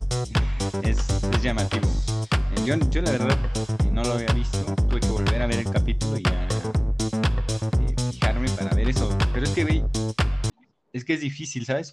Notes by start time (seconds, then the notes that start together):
0.00 cabasa
0.11 B2, open hi-hat, cabasa
0.24 B1, cabasa
0.35 B1, kick, clap, cabasa
0.60 G2, open hi-hat, cabasa
0.74 G2, cabasa
0.85 G1, kick, cabasa
0.98 clap, cabasa
1.09 G2, kick, open hi-hat, cabasa
1.23 G2, cabasa
1.34 G1, kick, clap, cabasa
1.48 cabasa
1.58 G2, open hi-hat, cabasa
1.72 G2, clap, cabasa
1.83 A1, kick, crash, cabasa
2.08 A2, open hi-hat, cabasa
2.22 cabasa
2.32 A1, kick, clap, cabasa
2.57 A2, cross-stick, open hi-hat, cabasa
2.71 A2, cabasa
2.81 A1, kick, cabasa
3.06 A2, open hi-hat, cabasa
3.20 A2, cabasa
3.30 A1, kick, clap, cabasa
3.44 cross-stick
3.55 A2, open hi-hat, cabasa
3.69 A2, cabasa
3.80 B1, kick, cabasa
4.04 B2, open hi-hat, cabasa
4.18 B1, cabasa
4.29 B1, kick, clap, cabasa
4.53 G2, open hi-hat, cabasa
4.67 G2, cabasa
4.78 G1, kick, cabasa
4.92 clap
5.02 G2, kick, open hi-hat, cabasa
5.16 G2, cabasa
5.27 G1, kick, clap, cabasa
5.41 cross-stick
5.52 G2, open hi-hat, cabasa
5.65 G2, cabasa
5.76 A1, kick, cabasa
6.01 A2, open hi-hat, cabasa
6.15 cabasa
6.25 A1, kick, clap, cabasa
6.50 A2, cross-stick, open hi-hat, cabasa
6.64 A2, cabasa
6.75 A1, kick, cabasa
6.99 A2, open hi-hat, cabasa
7.13 A2, cabasa
7.24 A1, kick, clap, cabasa
7.38 cross-stick
7.48 A2, open hi-hat, cabasa
7.62 A2, cabasa
7.73 B1, kick, cabasa
7.88 cabasa
7.97 B2, open hi-hat, cabasa
8.11 B1, cabasa
8.22 B1, kick, clap, cabasa
8.46 G2, open hi-hat, cabasa
8.60 G2, cabasa
8.71 G1, kick, cabasa
8.85 clap
8.96 G2, kick, open hi-hat, cabasa
9.10 G2, cabasa
9.21 G1, kick, clap, cabasa
9.34 cross-stick
9.45 G2, open hi-hat, cabasa
9.59 G2, cabasa
9.70 A1, kick, cabasa
9.94 A2, open hi-hat, cabasa
10.09 cabasa
10.19 A1, kick, clap, cabasa
10.44 A2, open hi-hat, cabasa